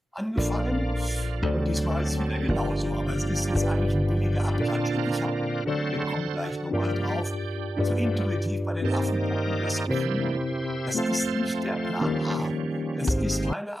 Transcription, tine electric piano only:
0.36 A#2 D4 F4 A4 A#4 D5
1.42 D3 D4 F#4 A4 C5 D5
2.48 G2 D4 F4 G4 A#4 D5
3.54 G2 D4 F4 G4 A#4 D5
3.63 B4
4.58 A#2 D4 F4 A4 A#4 D5
5.65 D3 D4 F#4 A4 C5 D5
6.71 G2 D4 F4 G4 A#4 D5
7.77 G2 D4 F4 G4 A#4 D5
7.86 B4
8.82 G2 C4 D#4 G4 A#4 B4
8.92 C5
9.88 C3 C4 E4 G4 A#4 C5
10.95 A3 C4 F4 A4 C5
11.99 D#3 A#3 C#4 D#4 G4 A#4
13.05 G#2 C4 D#4 G4
13.09 G#4 C5

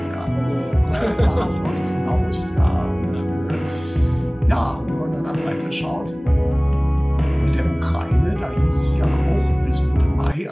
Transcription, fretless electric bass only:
Already playing: F#2
0.27 B2
1.19 F#2
2.57 F#2
3.96 B2
6.26 C#2
7.65 E2
8.57 C#2
9.96 C#2

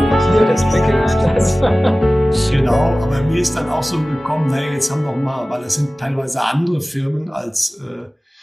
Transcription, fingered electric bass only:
0.11 F#1
0.58 F#1
0.74 F#1
1.06 E1
1.38 F#1
1.70 F#2
2.03 C#2
2.36 G#1
2.70 A1

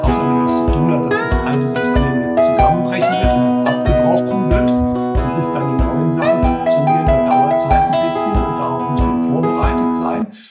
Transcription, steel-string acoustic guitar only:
0.05 E2 E3 B3 E4 G#4
0.48 E4
0.68 E2 B3
1.11 E4
1.31 E2 F#4
1.53 G#4
1.74 B3
1.95 E2
2.38 G#4
2.58 B2 B3
3.01 C#4
3.12 D#4
3.23 B2 B3
3.66 D#4
3.85 B2 F#4
4.31 B3
4.51 B2
4.95 F#4
5.16 E2 E3 B3 E4 G#4
5.60 G#4
5.80 E2 E4
6.24 B3
6.45 E2 E4
6.89 G#4
7.08 E2 E4
7.71 E2 C#4
7.93 E4
8.15 G#4
8.35 E2 E4
8.80 B3
9.00 E2 E4
9.43 G#4
9.63 E2 E4

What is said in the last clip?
auch damit was zu tun hat, dass das alte System jetzt zusammenbrechen wird oder abgebrochen wird. Und bis dann die neuen Sachen funktionieren, da dauert es halt ein bisschen und darauf muss man vorbereitet sein.